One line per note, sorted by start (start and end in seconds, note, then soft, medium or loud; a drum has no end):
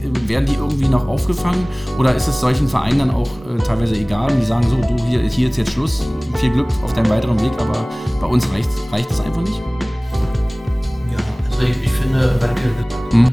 0.00 0.28 C2 medium
0.00 0.48 E3 medium
0.00 0.48 A3 medium
0.00 0.48 C4 medium
0.00 0.48 G4 loud
0.15 snare loud
0.15 snare medium
0.15 closed hi-hat medium
0.36 kick loud
0.47 1.27 G1 loud
0.47 0.70 D3 medium
0.47 0.70 G3 medium
0.47 0.70 B3 medium
0.47 0.71 F#4 loud
0.47 closed hi-hat medium
0.47 tambourine medium
0.70 closed hi-hat medium
0.83 1.32 D3 loud
0.83 1.33 G3 medium
0.83 1.33 B3 loud
0.83 1.33 F#4 loud
0.83 kick loud
0.83 closed hi-hat medium
1.17 kick medium
1.17 closed hi-hat medium
1.17 tambourine medium
1.37 1.99 G1 medium
1.37 1.83 D3 loud
1.37 1.83 G3 medium
1.37 1.83 B3 medium
1.37 1.84 F#4 loud
1.37 closed hi-hat medium
1.53 snare loud
1.53 closed hi-hat medium
1.86 2.18 D3 loud
1.86 2.19 G3 medium
1.86 2.19 B3 medium
1.86 2.19 F#4 loud
1.86 closed hi-hat medium
1.86 tambourine medium
2.07 2.20 A1 loud
2.07 closed hi-hat medium
2.19 3.49 D3 medium
2.19 3.49 G3 medium
2.19 3.49 B3 medium
2.19 3.49 F#4 loud
2.19 kick loud
2.19 closed hi-hat loud
2.55 3.03 G1 loud
2.55 kick loud
2.55 closed hi-hat medium
2.55 tambourine soft
2.91 snare loud
2.91 snare medium
2.91 closed hi-hat medium
3.11 kick loud
3.25 snare soft
3.25 closed hi-hat medium
3.25 tambourine medium
3.58 4.14 E1 loud
3.58 4.39 D3 loud
3.58 4.40 G3 medium
3.58 4.40 B3 medium
3.58 4.40 E4 loud
3.58 5.98 G4 medium
3.58 4.24 B4 loud
3.58 9.07 D5 medium
3.58 5.98 E5 medium
3.58 5.98 B5 medium
3.58 kick loud
3.58 closed hi-hat medium
3.94 closed hi-hat medium
3.94 tambourine medium
4.14 4.75 G1 medium
4.27 4.79 D5 medium
4.27 snare loud
4.27 closed hi-hat medium
4.62 5.98 D3 loud
4.62 6.00 G3 medium
4.62 6.00 B3 medium
4.62 6.01 E4 loud
4.62 kick loud
4.62 closed hi-hat medium
4.62 tambourine medium
4.82 4.96 E1 medium
4.82 5.13 E5 medium
4.82 kick loud
4.82 closed hi-hat medium
4.98 closed hi-hat loud
5.16 kick loud
5.31 5.80 G1 medium
5.31 closed hi-hat medium
5.31 tambourine medium
5.67 snare loud
5.67 snare medium
5.67 closed hi-hat medium
5.87 kick loud
5.99 6.79 D2 loud
5.99 6.22 D3 medium
5.99 6.22 A3 medium
5.99 6.22 C4 medium
5.99 6.22 F#4 loud
5.99 11.48 A4 medium
5.99 9.08 F#5 medium
5.99 11.48 C6 loud
5.99 closed hi-hat medium
5.99 tambourine medium
6.21 closed hi-hat medium
6.33 6.83 D3 medium
6.33 6.83 A3 medium
6.33 6.84 C4 medium
6.33 6.84 F#4 loud
6.33 7.00 A4 loud
6.33 kick loud
6.33 closed hi-hat medium
6.69 kick loud
6.69 closed hi-hat medium
6.69 tambourine medium
6.87 7.50 C2 loud
6.87 7.34 D3 loud
6.87 7.34 A3 medium
6.87 7.34 C4 medium
6.87 7.35 F#4 loud
7.04 7.55 C5 medium
7.04 snare loud
7.04 snare medium
7.04 closed hi-hat medium
7.36 7.69 D3 loud
7.36 7.70 A3 medium
7.36 7.70 C4 medium
7.36 7.70 F#4 loud
7.36 closed hi-hat medium
7.36 tambourine medium
7.58 7.72 D2 medium
7.58 9.07 A4 medium
7.58 closed hi-hat medium
7.72 9.01 D3 medium
7.72 9.01 A3 medium
7.72 9.02 C4 medium
7.72 9.02 F#4 loud
7.72 closed hi-hat loud
8.06 8.55 C2 medium
8.06 kick loud
8.06 closed hi-hat medium
8.06 tambourine medium
8.43 snare loud
8.43 snare medium
8.43 closed hi-hat medium
8.63 kick medium
8.76 closed hi-hat medium
8.76 tambourine medium
8.97 closed hi-hat medium
9.10 9.59 A1 loud
9.10 9.91 E3 loud
9.10 9.91 A3 medium
9.10 9.92 C4 medium
9.10 9.92 G4 loud
9.10 11.50 E5 medium
9.10 11.50 G5 medium
9.10 kick loud
9.10 closed hi-hat medium
9.45 closed hi-hat medium
9.45 tambourine medium
9.66 10.26 B1 loud
9.81 snare loud
9.81 closed hi-hat medium
10.12 11.51 E3 medium
10.12 11.51 A3 medium
10.12 11.52 C4 medium
10.12 11.52 G4 loud
10.12 kick loud
10.12 closed hi-hat medium
10.12 tambourine medium
10.35 10.48 A1 medium
10.35 kick loud
10.35 closed hi-hat medium
10.50 closed hi-hat loud
10.67 kick loud
10.82 11.31 C2 medium
10.82 closed hi-hat medium
10.82 tambourine medium
11.18 snare loud
11.18 snare medium
11.18 closed hi-hat medium
11.39 kick medium
11.50 12.31 G1 loud
11.50 11.73 D3 medium
11.50 11.73 G3 medium
11.50 13.28 G3 medium
11.50 11.74 B3 medium
11.50 11.74 F#4 loud
11.50 13.28 D5 medium
11.50 13.28 F#5 medium
11.50 13.28 B5 medium
11.50 closed hi-hat medium
11.50 tambourine medium
11.73 closed hi-hat medium
11.86 12.36 D3 loud
11.86 12.36 G3 medium
11.86 12.36 B3 medium
11.86 12.37 F#4 loud
11.86 kick loud
11.86 closed hi-hat medium
12.21 kick loud
12.21 closed hi-hat medium
12.21 tambourine medium
12.40 13.02 G1 medium
12.40 12.86 D3 medium
12.40 12.87 G3 medium
12.40 12.87 B3 medium
12.40 12.87 F#4 loud
12.40 closed hi-hat medium
12.57 snare loud
12.57 closed hi-hat medium
12.90 13.21 D3 loud
12.90 13.22 G3 medium
12.90 13.22 B3 medium
12.90 13.23 F#4 loud
12.90 closed hi-hat medium
12.90 tambourine medium
13.11 13.23 A1 loud
13.11 closed hi-hat medium
13.23 13.28 D3 medium
13.23 13.28 G3 medium
13.23 13.28 B3 medium
13.23 13.28 F#4 loud
13.23 kick loud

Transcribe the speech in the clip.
Werden die irgendwie noch aufgefangen oder ist es solchen Vereinen dann auch äh, teilweise egal und die sagen so, du, hier, hier ist jetzt Schluss, viel Glück auf deinem weiteren Weg, aber bei uns reicht, reicht das einfach nicht? Ja, also ich, ich finde, weil du gesagt hast, mhm.